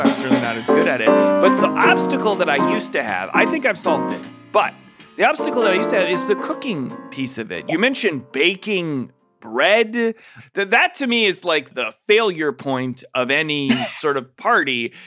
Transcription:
0.04 snare
0.18 snare
0.31 snare
0.43 F1, kick, crash
0.68 A3 C4 D4 G4
0.80 A1, kick, hi-hat pedal, ride
1.06 G3 A3 C4 D4 G4, ride
1.18 A2, kick, ride
1.44 C4, snare
1.56 G#2 C3 D#3 G#3, kick, ride
1.81 F#3 A#3, kick, ride
1.85 D#3
1.94 F#2, hi-hat pedal
2.19 ride
2.32 D#2, kick, ride
2.58 F3 G#3 C4 D#4
2.70 C#2, kick, snare, ride
2.95 kick
3.08 C2, kick, hi-hat pedal, ride
3.34 F3 G#3 C4 D#4
3.46 G1, kick, ride
3.72 muted upright bass stroke
3.84 G#1 F#3 A#3 C4 D#4, kick, ride
4.09 snare
4.23 A#1, kick, hi-hat pedal, ride
4.61 C2, kick, hi-hat pedal, ride
4.87 muted upright bass stroke
4.99 D2, kick, ride
5.37 E2 A3 A#3 D4 F4, kick, hi-hat pedal, ride
5.61 A3 A#3 E4, kick, ride
5.75 F2 F3 A3 A#3 D4
6.00 D4
6.13 F#2 E3 C4, ride
6.38 E3 A#3 C#4 C5
6.51 C#3, kick, hi-hat pedal, ride
6.75 muted upright bass stroke, kick, ride
6.89 A#2 E3 A#3 C4 C#4, kick, hi-hat pedal, ride
7.28 F2, snare, ride
7.52 G3 A3 C4 D4, kick
7.66 E2, kick, hi-hat pedal, ride
7.90 G3 A3 D4, snare, ride
8.03 D2 G3 A3 C4 D4
8.17 C2
8.30 A1 A#3
8.42 C2 C3 D3 A3, ride
8.66 G3 A3 C4 D4
8.80 A#1, ride
9.05 kick
9.19 A1 G3 A3 C4 F4, hi-hat pedal, ride
9.44 snare

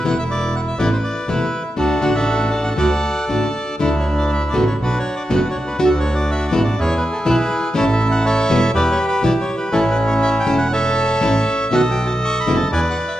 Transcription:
Already playing: E4
0.04 E1 C3 E3 A3 B3 E4 F#5
0.19 E5
0.31 D5
0.56 F#5
0.68 E5
0.78 A1 C3 E3 A3 B3 E4 B4 D5
0.93 C5
1.04 D5
1.28 E1 C3 E3 A3 B3 E4 B4
1.76 D2 D3 A3 D4 F#4 A4
2.02 A1 D3 A3 D4 F#4 F#5
2.15 A4 E5
2.51 D5
2.64 F#5
2.76 D2 D3 A3 D4 F#4 A4 D5 F#5
3.28 A1 D3 A3 D4 F#4
3.79 D2 D3 A3 D4 E4 A4
3.99 C#5
4.17 D5
4.33 E5
4.50 B2 D3 A3 D5
4.54 A1 B3 F#4
4.67 C#5
4.79 B1 D4 F#4 B4
4.99 C#5
5.16 D5
5.30 F#1 B2 D3 A3 B3 F#4
5.35 B4
5.50 C#5
5.55 C2
5.67 B4
5.79 D2 D3 A3 D4 F#4
5.84 D4 F#4 A4
5.99 C#5
6.15 D5
6.31 E5
6.48 B2 E3 D5
6.52 A1 G#3 B3 E4
6.64 D5
6.77 E2 E4 G#4 C#5
6.97 B4
7.12 A4
7.25 B1 B2 E3 G#3 B3 E4 G#4
7.30 B4
7.74 A1 E3 A3 C#4 E4 A4 C#5
7.93 E5
8.11 F#5
8.25 A4 C#5 E5
8.49 E1 B2 E3 G3 B3 E4
8.73 E2 G4 B4 D5
8.92 C#5
9.08 B4
9.22 B1 B2 E3 G3 B3 E4 D5
9.41 C#5
9.57 B4
9.72 A1 E3 A3 C#4 E4 A4
9.91 B4
10.07 C#5
10.22 E5
10.40 G5
10.46 E1 E3 A3 C#4 E4
10.58 F#5
10.72 A4 C#5 E5
11.21 A1 E3 A3 C#4 E4
11.47 A1
11.71 B1 B2 D#3 A3 B3 F#4 A4 D#5 F#5
11.91 G5
12.06 A5
12.25 C#6
12.40 B5
12.46 F#1 B2 D3 G#3 B3 E4
12.56 A5
12.71 E2 B4 D5 G#5
12.90 F#5
13.08 E5

